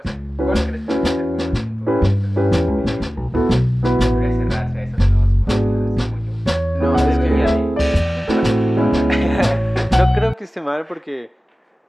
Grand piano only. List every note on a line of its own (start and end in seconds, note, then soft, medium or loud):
0.39 0.53 C#4 soft
0.39 0.53 E4 soft
0.39 0.53 F#4 soft
0.39 0.54 B4 medium
0.88 1.50 C#4 soft
0.88 1.50 E4 soft
0.88 1.51 F#4 soft
0.88 1.51 B4 medium
1.87 2.01 C#4 medium
1.87 2.01 E4 medium
1.87 2.02 G4 medium
1.87 2.02 B4 medium
2.36 2.98 C#4 soft
2.36 2.98 E4 soft
2.36 2.99 G4 medium
2.36 2.99 B4 medium
3.34 3.49 B3 medium
3.34 3.49 E4 medium
3.34 3.49 F#4 medium
3.34 3.50 A4 medium
3.83 4.45 B3 medium
3.83 4.46 E4 medium
3.83 4.46 F#4 medium
3.83 4.46 B4 medium
5.47 5.97 B3 soft
5.47 5.97 D4 soft
5.47 5.97 F#4 soft
5.47 5.98 G#4 soft
6.46 6.97 C#5 medium
6.80 7.26 B3 medium
6.80 7.26 C#4 soft
6.80 7.27 E4 soft
6.80 7.27 G#4 medium
6.94 7.41 F#5 medium
7.29 7.91 A3 medium
7.29 7.91 C4 medium
7.29 7.92 E4 soft
7.29 7.92 G#4 medium
7.44 7.51 E5 medium
7.76 8.72 D5 medium
8.28 8.74 A3 medium
8.28 8.74 C4 medium
8.28 8.74 E4 medium
8.28 8.74 F#4 medium
8.77 9.39 G#3 medium
8.77 9.39 B3 medium
8.77 9.39 C#4 medium
8.77 9.39 E4 medium
9.44 9.94 C#5 medium
9.93 10.34 F#5 medium